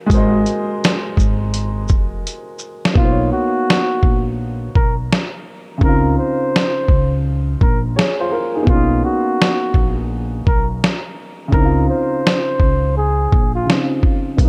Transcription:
0.06 upright piano G#3 F#4, kick
0.11 upright bass G#1, upright piano A#4 C5, closed hi-hat
0.17 upright piano D#5
0.46 closed hi-hat, shaker
0.84 snare, closed hi-hat
1.17 upright bass G#1, kick, shaker
1.54 closed hi-hat
1.88 upright bass F1, kick, shaker
2.27 closed hi-hat
2.59 shaker
2.85 snare
2.94 upright bass B1, upright piano A#3 B3, flugelhorn F4, kick
3.01 upright piano D#4 C5
3.11 upright piano C#5
3.33 flugelhorn F#4
3.70 snare
4.03 upright bass A#1, kick
4.75 upright bass B1, flugelhorn A#4, kick
5.13 snare
5.78 upright bass C#2, upright piano C#3 C4, kick
5.84 upright piano D#4, flugelhorn A#4
5.89 upright piano F4
6.19 flugelhorn C5
6.56 snare
6.88 upright bass C#2, kick
7.61 upright bass A#1, flugelhorn A#4, kick
7.96 upright piano G#4 C#5, snare
8.20 upright piano F4 C5
8.31 upright piano F4 A#4
8.55 upright piano D#4 G#4
8.63 upright piano A#3 B3
8.67 upright bass B1, upright piano C#4, flugelhorn F4, kick
8.74 upright piano D#4
9.05 flugelhorn F#4
9.42 snare
9.74 upright bass A#1, kick
10.47 upright bass B1, flugelhorn A#4, kick
10.84 snare
11.48 upright piano C#3 C4
11.53 upright bass C#2, upright piano D#4, flugelhorn A#4, kick
11.58 upright piano E4
11.65 upright piano F4
11.90 flugelhorn C5
12.27 snare
12.60 upright bass C#2, kick
12.97 flugelhorn G#4
13.32 upright bass A#1, kick
13.55 flugelhorn F4
13.65 upright piano C#3 C4 D#4
13.70 upright piano F4, snare
14.03 kick
14.37 upright bass B1, upright piano A#3 B3, kick, closed hi-hat
14.44 upright piano D#4

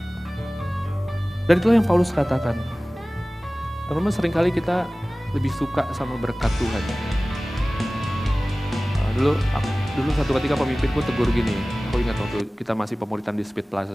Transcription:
Already playing: picked electric bass D1, steel-string acoustic guitar D2 A2, lead electric guitar F#5
0.14 picked electric bass D1, steel-string acoustic guitar D2 A2
0.25 lead electric guitar D5
0.37 picked electric bass D1, steel-string acoustic guitar D2 A2 D3
0.60 picked electric bass F#1, steel-string acoustic guitar D2 A2, lead electric guitar C#5
0.84 picked electric bass G1, steel-string acoustic guitar G2 D3 G3
1.08 picked electric bass G1, steel-string acoustic guitar G2 D3, lead electric guitar D5
1.30 picked electric bass G1, steel-string acoustic guitar G2 D3
1.53 picked electric bass E1, steel-string acoustic guitar G2 D3, lead electric guitar F#5
1.69 lead electric guitar F#5
1.77 picked electric bass G1, steel-string acoustic guitar G2 D3, lead electric guitar G5
2.00 picked electric bass D2, steel-string acoustic guitar G2 D3
2.14 lead electric guitar E5
2.23 picked electric bass E1, steel-string acoustic guitar G2 D3 G3
2.47 steel-string acoustic guitar G2 D3, lead electric guitar D5
2.70 picked electric bass D1, steel-string acoustic guitar D2 A2 D3
2.93 picked electric bass D1, steel-string acoustic guitar D2 A2, lead electric guitar A4
3.16 picked electric bass A1, steel-string acoustic guitar D2 A2
3.40 picked electric bass D1, steel-string acoustic guitar D2 A2, lead electric guitar C#5
3.63 picked electric bass D1, steel-string acoustic guitar D2 A2
3.87 picked electric bass D1, steel-string acoustic guitar D2 A2
4.00 lead electric guitar D5
4.10 picked electric bass D1, steel-string acoustic guitar D2 A2 D3
4.33 picked electric bass B1, steel-string acoustic guitar D2 A2, lead electric guitar B4
4.57 picked electric bass A1, steel-string acoustic guitar A2 E3 A3
4.79 picked electric bass A1, steel-string acoustic guitar A2 E3
4.93 lead electric guitar A4
5.03 picked electric bass A1, steel-string acoustic guitar A2 E3, lead electric guitar B4
5.27 picked electric bass G1, steel-string acoustic guitar A2 E3
5.38 lead electric guitar B4
5.50 picked electric bass A1, steel-string acoustic guitar A2 E3, lead electric guitar C#5
5.73 picked electric bass E2, steel-string acoustic guitar A2 E3
5.95 picked electric bass A1, steel-string acoustic guitar A2 E3 A3, lead electric guitar B4
6.19 steel-string acoustic guitar A2 E3
6.41 picked electric bass D1, distorted electric guitar D2 A2 D3 A3 E4, lead electric guitar A4, kick, crash
6.64 distorted electric guitar A3 E4, lead electric guitar A4, ride
6.69 distorted electric guitar D3
6.88 picked electric bass D1, distorted electric guitar A2 D3 A3 E4, snare, ride
7.11 picked electric bass D1, distorted electric guitar D2 A2 D3 A3 E4, kick, ride
7.31 picked electric bass D1, distorted electric guitar A2, lead electric guitar D5
7.35 distorted electric guitar D3 A3 E4, ride
7.54 distorted electric guitar A3 E4, lead electric guitar C#5, kick, ride
7.59 distorted electric guitar D3
7.79 picked electric bass D1, distorted electric guitar D2 A2 D3 A3 E4, snare, ride
8.01 picked electric bass F#1, distorted electric guitar D3 A3 E4, ride
8.24 picked electric bass G1, distorted electric guitar G2 D3 G3 B3 D4 G4, lead electric guitar B4, kick, ride
8.48 picked electric bass G1, distorted electric guitar G3 B3 D4 G4, ride
8.71 picked electric bass G1, distorted electric guitar G3 B3 D4 G4, snare, ride
8.95 picked electric bass G1, distorted electric guitar G2 D3 G3 B3 D4 G4, kick, ride
9.17 picked electric bass G1, distorted electric guitar G3 B3 D4 G4, lead electric guitar E5, ride
9.41 picked electric bass G1, distorted electric guitar G3 B3 D4 G4, lead electric guitar D5, kick, ride
9.63 picked electric bass G1, distorted electric guitar G2 D3 G3 B3 D4 G4, lead electric guitar G4, snare, ride
9.86 picked electric bass E1, distorted electric guitar G3 B3 D4 G4, ride
10.08 picked electric bass D1, distorted electric guitar D2 A2 D3 A3 E4, lead electric guitar F#4, kick, crash
10.33 distorted electric guitar D3 A3 E4, lead electric guitar F#4, ride
10.45 snare
10.55 picked electric bass D1, distorted electric guitar A2 D3 A3 E4, snare, ride
10.77 picked electric bass D1, distorted electric guitar D2 A2 D3 A3 E4, kick, ride
11.01 picked electric bass D1, distorted electric guitar A2 D3 A3 E4, lead electric guitar C#5, ride
11.23 distorted electric guitar D3 A3 E4, lead electric guitar B4, kick, ride
11.47 picked electric bass D1, distorted electric guitar D2 A2 D3 A3 E4, snare, ride
11.70 picked electric bass B1, distorted electric guitar D3 A3 E4, ride
11.92 picked electric bass A1, distorted electric guitar A2 E3 A3 C#4 E4 A4, lead electric guitar A4, kick, ride
12.15 picked electric bass A1, distorted electric guitar A3 C#4 E4 A4, ride
12.28 snare

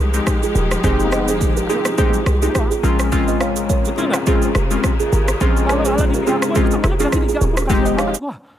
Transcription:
Already playing: 808-style bass C2, string section F3 G#3 D#4 G4
0.13 synth keys G#3 C4 D#4 G4, shaker
0.27 kick, cross-stick, shaker
0.42 kalimba F4 G#4, shaker
0.55 808-style bass D#1, kalimba G4 A#4, shaker
0.71 cross-stick, shaker
0.83 808-style bass F1, synth keys G#3 C4 D#4 G4, kalimba G#4 C5, kick, shaker
1.00 shaker
1.12 kalimba C5 D#5, cross-stick, shaker
1.28 kalimba G#4 C5, shaker
1.41 kick, shaker
1.57 kalimba G4 A#4, shaker
1.69 synth keys G#3 C4 D#4 G4, kalimba F4 G#4, shaker
1.85 cross-stick, shaker
1.98 synth keys G#3 C4 D#4 G4, kalimba G#4 C5, kick, shaker
2.13 shaker
2.26 808-style bass C2, kalimba G4 A#4, cross-stick, shaker
2.42 synth keys G#3 C4 D#4 G4, kalimba F4 G#4, shaker
2.55 kick, cross-stick, shaker
2.71 kalimba F4 G#4, shaker
2.83 808-style bass A#1, string section C#3 G#3 A#3, synth keys G#3 C4 C#4 F4, kalimba F4 A#4, shaker
2.99 cross-stick, shaker
3.12 synth keys G#3 C4 C#4 F4, kick, shaker
3.28 kalimba C5 D#5, shaker
3.41 kalimba C#5 F5, cross-stick, shaker
3.56 shaker
3.70 kalimba A#4 C#5, kick, shaker
3.85 shaker
3.98 synth keys G#3 C4 C#4 F4, shaker
4.14 cross-stick, shaker
4.26 synth keys G#3 C4 C#4 F4, kalimba G#4 C5, kick, shaker
4.42 shaker
4.55 808-style bass F1, kalimba G4 A#4, cross-stick, shaker
4.71 synth keys G#3 C4 C#4 F4, shaker
4.84 kick, cross-stick, shaker
5.00 kalimba F4 G#4, shaker
5.12 808-style bass G#1, kalimba G4 A#4, shaker
5.28 cross-stick, shaker
5.41 808-style bass A#1, synth keys G#3 C4 C#4 F4, kalimba G#4 C5, kick, shaker
5.57 shaker
5.69 kalimba A#4 C#5, cross-stick, shaker
5.85 kalimba G#4 C5, shaker
5.98 kick, shaker
6.14 kalimba G4 A#4, shaker
6.27 synth keys G#3 C4 C#4 F4, kalimba F4 G#4, shaker
6.42 cross-stick, shaker
6.55 synth keys G#3 C4 C#4 F4, kalimba G#4 C5, kick, shaker
6.71 shaker
6.84 808-style bass F1, kalimba G4 A#4, cross-stick, shaker
7.00 synth keys G#3 C4 C#4 F4, kalimba F4 G#4, shaker
7.12 kick, cross-stick, shaker
7.29 kalimba F4 G#4, shaker
7.41 808-style bass D#1, kalimba G4 A#4, shaker
7.57 cross-stick, shaker
7.69 808-style bass F1, string section F3 G#3 D#4 G4, synth keys G#3 C4 D#4 G4, kick, shaker
7.86 kalimba C5 D#5, shaker
7.98 kalimba C#5 F5, cross-stick, shaker
8.14 shaker

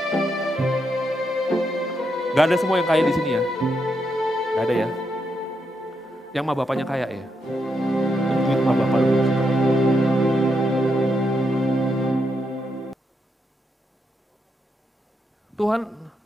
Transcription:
Already playing: violin section D5
0.13 viola section E3 G3, violin section C4 G4
0.59 cello section C3, violin section C5
1.51 viola section F3 A3, violin section C4 F4
2.02 violin section B4
3.04 viola section F3 A3, violin section C4 F4
3.59 cello section C3, violin section A4
4.76 viola section F3 A3, violin section C4 F4
6.76 viola section F3 A3, violin section C4 F4
7.46 cello section C3, viola section E3 G3, violin section C4 G4 C5

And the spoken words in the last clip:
Gak ada semua yang kaya di sini ya. Gak ada ya. Yang mah bapaknya kaya ya. Itu duit mah bapak lu gue kasih tahu. Tuhan